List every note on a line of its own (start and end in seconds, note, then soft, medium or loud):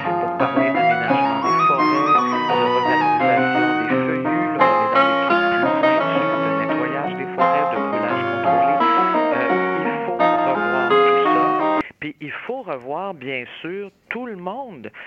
0.00 0.18 G#1 loud
0.04 0.33 F3 medium
0.04 0.33 F4 medium
0.04 0.33 G#4 medium
0.22 1.03 F#1 medium
0.39 0.54 C#3 medium
0.39 0.54 C#4 loud
0.39 0.54 C#5 loud
0.56 0.71 C#3 medium
0.56 0.71 C#4 medium
0.56 0.71 C#5 medium
0.56 0.73 E5 medium
0.73 1.03 E3 medium
0.73 1.03 E4 medium
0.73 1.03 F#4 medium
0.73 0.92 F5 loud
0.91 1.09 F#5 medium
1.08 1.58 C#2 loud
1.08 1.38 C#3 loud
1.08 1.38 C#4 loud
1.08 1.38 C#5 medium
1.08 1.27 G#5 medium
1.25 1.44 A#5 medium
1.42 1.72 E3 medium
1.42 1.73 E4 medium
1.42 1.73 F#4 medium
1.42 1.61 C#6 loud
1.59 2.43 B1 medium
1.59 1.77 D#6 loud
1.77 2.07 D#3 medium
1.77 2.08 D#4 medium
1.77 2.08 F#4 medium
1.77 1.96 C6 loud
1.95 2.08 C#6 medium
2.07 2.20 D#6 loud
2.14 2.28 B2 medium
2.14 2.29 B3 loud
2.14 2.29 B4 medium
2.18 2.33 C#6 medium
2.32 2.46 D#3 medium
2.32 2.46 D#4 medium
2.32 2.46 F#4 medium
2.32 2.50 B5 medium
2.48 2.98 F#2 loud
2.48 2.78 B2 loud
2.48 2.78 B3 loud
2.48 2.78 B4 loud
2.48 2.68 A#5 loud
2.67 2.85 B5 loud
2.83 3.13 D#3 medium
2.83 3.13 D#4 medium
2.83 3.13 F#4 medium
2.83 3.03 A#5 loud
3.01 3.83 C2 medium
3.01 3.19 G#5 loud
3.19 3.34 C3 loud
3.19 3.34 C4 medium
3.19 3.34 C5 medium
3.19 3.38 F5 loud
3.37 3.51 C3 medium
3.37 3.51 C4 medium
3.37 3.51 C5 medium
3.37 3.89 F#5 loud
3.54 3.83 D#3 medium
3.54 3.83 D#4 medium
3.54 3.83 F#4 medium
3.89 4.38 F2 loud
3.89 4.18 C3 loud
3.89 4.18 C4 medium
3.89 4.18 C5 loud
4.24 4.53 D#3 medium
4.24 4.53 D#4 medium
4.24 4.53 F4 medium
4.42 5.23 A#1 medium
4.58 4.73 F3 medium
4.58 4.92 C4 loud
4.58 4.73 F4 medium
4.58 4.91 G#4 medium
4.58 4.74 G#4 medium
4.93 5.22 F3 medium
4.93 5.27 C#4 loud
4.93 5.22 F4 medium
4.93 5.26 A#4 medium
4.93 5.22 F5 medium
5.28 5.77 F2 medium
5.28 5.57 G#3 medium
5.28 5.62 F4 loud
5.28 5.57 G#4 medium
5.28 5.61 C#5 medium
5.28 5.57 G#5 medium
5.62 5.92 C#3 medium
5.62 5.92 C#4 medium
5.62 5.81 D#4 medium
5.62 5.80 C5 medium
5.62 5.92 C#5 medium
5.81 6.63 F#2 medium
5.81 5.98 D#4 loud
5.81 5.98 C5 medium
5.97 6.12 E3 medium
5.97 7.00 C#4 medium
5.97 6.12 E4 medium
5.97 7.00 A4 medium
5.97 6.13 E5 medium
6.15 6.30 C#3 medium
6.15 6.30 C#4 medium
6.15 6.30 C#5 medium
6.32 6.61 E3 medium
6.32 6.62 E4 medium
6.32 6.62 E5 medium
6.69 7.18 B1 medium
6.69 6.98 D#3 medium
6.69 6.98 D#4 medium
6.69 6.98 D#5 medium
7.03 7.32 F#3 medium
7.03 7.32 F#4 medium
7.03 7.33 F#5 medium
7.22 8.03 C#2 medium
7.38 7.67 F3 medium
7.38 7.72 C4 loud
7.38 7.67 F4 medium
7.38 7.72 G#4 medium
7.38 7.68 F5 medium
7.73 8.03 G#3 medium
7.73 7.91 C#4 medium
7.73 8.03 G#4 medium
7.73 7.90 A#4 medium
7.73 8.04 G#5 medium
7.92 8.11 D#4 medium
7.92 8.10 C5 medium
8.08 8.58 G#1 loud
8.08 8.38 C3 medium
8.08 8.46 F4 loud
8.08 8.45 C#5 medium
8.08 8.38 C#5 medium
8.08 8.39 C6 medium
8.44 8.73 F3 medium
8.44 8.79 C#4 medium
8.44 8.74 F4 medium
8.44 8.78 G#4 medium
8.44 8.74 F5 medium
8.62 9.44 F#1 medium
8.79 8.94 A#3 medium
8.79 9.15 E4 loud
8.79 8.94 A#4 medium
8.79 9.15 C#5 medium
8.79 8.94 A#5 medium
8.97 9.11 F#3 medium
8.97 9.11 F#4 medium
8.97 9.11 F#5 medium
9.14 9.43 A#3 medium
9.14 9.34 D#4 medium
9.14 9.43 A#4 medium
9.14 9.33 C5 medium
9.14 9.43 A#5 medium
9.31 10.02 C#4 medium
9.31 10.02 A#4 medium
9.49 9.82 C#2 loud
9.49 9.78 F#3 loud
9.49 9.78 F#4 medium
9.49 9.78 F#5 medium
9.84 10.01 D#2 medium
9.84 10.13 A#3 medium
9.84 10.13 A#4 medium
9.84 10.13 A#5 medium
10.02 10.84 F2 medium
10.18 10.48 F3 medium
10.18 10.36 D#4 medium
10.18 10.48 F4 medium
10.18 10.34 C5 medium
10.18 10.48 F5 medium
10.35 10.56 D#4 medium
10.35 10.53 C5 medium
10.53 10.83 G#3 medium
10.53 10.90 F4 loud
10.53 10.84 G#4 medium
10.53 10.87 C5 medium
10.53 10.84 G#5 medium
10.88 11.38 F2 loud
10.88 11.18 C4 medium
10.88 11.23 G#4 loud
10.88 11.19 C5 medium
10.88 11.21 F5 medium
10.88 11.19 C6 medium
11.23 11.53 D#3 medium
11.23 11.53 D#4 medium
11.23 11.61 F#4 medium
11.23 11.60 D#5 medium
11.23 11.54 F5 medium
11.42 11.81 C2 medium
11.59 11.74 G3 medium
11.59 11.81 D#4 loud
11.59 11.74 G4 medium
11.59 11.81 C5 medium
11.59 11.74 G5 medium
11.77 11.81 D#3 medium
11.77 11.81 D#4 medium
11.77 11.81 D#5 medium